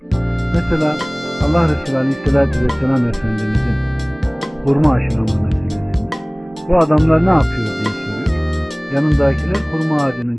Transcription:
Already playing: tine electric piano F3 A#3 C4 D4 A4
0.11 fingered electric bass A#1, tonewheel organ C3 A3 G4 D5, tine electric piano F3 A3 C4 D4 G4, muted trumpet F5, kick, closed hi-hat
0.38 closed hi-hat
0.54 kick, closed hi-hat
0.80 tine electric piano F3 A3 C4 D4 A4, closed hi-hat
0.99 cross-stick, closed hi-hat
1.22 tine electric piano F3 A3 C4 D4 G4
1.40 fingered electric bass D#2, tine electric piano F3 A#3 D4 D#4 G4, tonewheel organ G3, kick, closed hi-hat
1.68 closed hi-hat
1.85 muted trumpet D5, closed hi-hat
2.11 closed hi-hat
2.26 fingered electric bass D2, kick, closed hi-hat
2.52 muted trumpet C5, closed hi-hat
2.68 muted trumpet A#4, cross-stick, closed hi-hat
2.96 closed hi-hat
3.13 muted trumpet G4, cross-stick, closed hi-hat
3.38 closed hi-hat
3.55 fingered electric bass C2, tonewheel organ D3 A#3 E4, tine electric piano E3 A#3 C4 D4 G4, kick, closed hi-hat
3.99 closed hi-hat
4.23 tine electric piano E3 A#3 C4 D4 A#4, kick, closed hi-hat
4.41 cross-stick, closed hi-hat
4.67 tine electric piano E3 A#3 C4 D4 A4, closed hi-hat
4.84 fingered electric bass C2, kick, closed hi-hat
5.10 closed hi-hat
5.26 fingered electric bass F1, tonewheel organ D#3 A3 G4, tine electric piano F3 A3 C4 D#4 G4, closed hi-hat
5.52 kick
5.70 fingered electric bass G1, tine electric piano F5, closed hi-hat
5.94 kick, closed hi-hat
6.12 tine electric piano G5, cross-stick, closed hi-hat
6.56 tine electric piano A5, closed hi-hat
6.81 closed hi-hat
6.98 fingered electric bass A#1, tonewheel organ D3 C4, tine electric piano F3 A3 C4 D4 G4, muted trumpet F5, kick, closed hi-hat
7.41 kick, closed hi-hat
7.66 tine electric piano F3 A3 C4 D4 G4, closed hi-hat
7.84 cross-stick, closed hi-hat
8.09 tine electric piano F3 A3 C4 D4 A4
8.26 fingered electric bass D#2, tine electric piano F3 A#3 D#4 F4, tonewheel organ A#3 D#4, muted trumpet D#5, kick, closed hi-hat
8.36 tine electric piano G4
8.53 closed hi-hat
8.70 muted trumpet D5, closed hi-hat
8.96 closed hi-hat
9.12 fingered electric bass D2, kick, closed hi-hat
9.38 closed hi-hat
9.54 muted trumpet D5, cross-stick, closed hi-hat
9.81 closed hi-hat
9.98 closed hi-hat

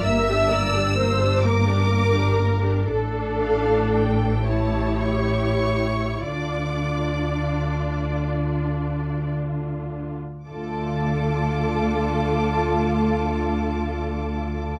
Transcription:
0.03 double bass section G1, cello section G2, viola section A#3 A#4, violin section E5 E6
0.27 viola section D4 G4
0.49 viola section A#3 A#4, violin section D5
0.74 viola section D4 G4
0.96 viola section A#3 A#4, violin section C5
1.19 viola section D4 G4
1.44 viola section A#3 A#4, violin section A#4 D6
1.66 viola section D4 G4
1.90 viola section A#3 A#4
2.14 viola section D4 G4
2.39 viola section A#3 A#4
2.62 viola section D4 G4
2.88 double bass section A1, cello section A2, viola section D4 A4, violin section A4
3.40 violin section F5
3.93 violin section G5
4.47 viola section E4 G4, violin section C#5 A5
5.04 violin section C#6
6.25 double bass section D2, cello section D3, viola section D4 F4, violin section D5 D6
10.47 double bass section D2, cello section D3, viola section A3 F4, violin section A4 A5 D6

